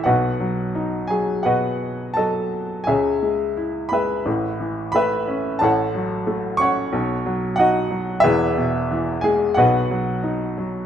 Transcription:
X:1
M:4/4
L:1/8
Q:1/4=89
K:Bmix
V:1 name="Upright piano"
[FBdf]3 [Gg] [FBdf]2 [Ada]2 | [Gceg]3 [Beb]3 [Beb]2 | [Acfa]3 [cfc']3 [Fdf]2 | [EGBe]3 [Gg] [FBdf]4 |]
V:2 name="Upright piano" clef=bass
[B,,,B,,] F, D F, B,,2 F,2 | [C,,C,] G, E G, [A,,,A,,] E, A, C | [A,,,A,,] F, A, C [B,,,B,,] F, D F, | [E,,,E,,] B,, E, G, [B,,,B,,] F, D F, |]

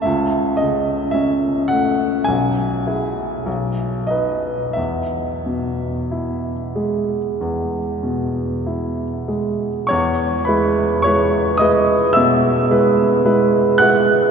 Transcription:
X:1
M:4/4
L:1/8
Q:1/4=52
K:E
V:1 name="Grand piano"
e d e f g3 d | e6- e z | [cc'] [Bb] [cc'] [dd'] [ee']3 [ff'] |]
V:2 name="Grand piano"
C,, C, C A, B,,, [EG] B,,, [DB] | E,, B,, E G, E,, B,, E G, | E,, [G,E] [G,EB] [G,EB] B,, [G,EB] [G,EB] [G,EB] |]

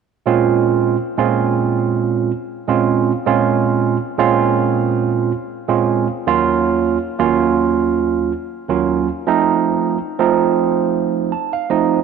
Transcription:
X:1
M:4/4
L:1/16
Q:"Swing 16ths" 1/4=80
K:Bbm
V:1 name="Tine electric piano"
z [B,,A,CDF]4 z [B,,A,CDF]6 z2 [B,,A,CDF]2 | z [B,,A,CDF]4 z [B,,A,CDF]6 z2 [B,,A,CDF]2 | z [E,,G,B,DF]4 z [E,,G,B,DF]6 z2 [E,,G,B,DF]2 | z [F,=A,CE]4 z [F,A,CE]6 =a f [F,A,CEe]2 |]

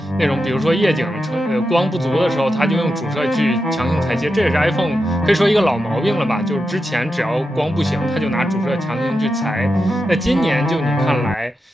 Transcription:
X:1
M:3/4
L:1/16
Q:1/4=95
K:Bb
V:1 name="Cello" clef=bass
G,, D, C A, G, E, F, E, C A, B, D, | C, =E, C A, G, F, E, D, C A, B, E, | F,, C, B, G, F,, D, C A, F,, E, B, G, | B,, D, C A, G, F, D, E, F, E, D, C, |
[K:Cdor] G,, D, C A, F, G, F, E, C A, B, D, | G,, ^F, =B, G, F, =E, D, E, D, C, =B,, G,, |]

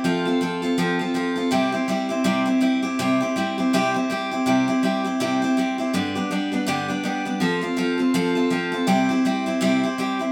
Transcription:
X:1
M:4/4
L:1/8
Q:"Swing" 1/4=163
K:C
V:1 name="Steel-string acoustic guitar"
[F,CFA] [CFA] [F,CFA] [CFA] [F,CFA] [CFA] [F,CFA] [CFA] | [C,G,CEG] [CEG] [G,CEG] [CEG] [C,G,CEG] [CEG] [G,CEG] [CEG] | [C,G,CEG] [CEG] [G,CEG] [CEG] [C,G,CEG] [CEG] [G,CEG] [CEG] | [C,G,CEG] [CEG] [G,CEG] [CEG] [C,G,CEG] [CEG] [G,CEG] [CEG] |
[G,,D,G,B,DG] [G,B,DG] [G,B,DG] [G,B,DG] [G,,D,G,B,DG] [G,B,DG] [G,B,DG] [G,B,DG] | [F,CFA] [CFA] [F,CFA] [CFA] [F,CFA] [CFA] [F,CFA] [CFA] | [C,G,CEG] [CEG] [G,CEG] [CEG] [C,G,CEG] [CEG] [G,CEG] [CEG] |]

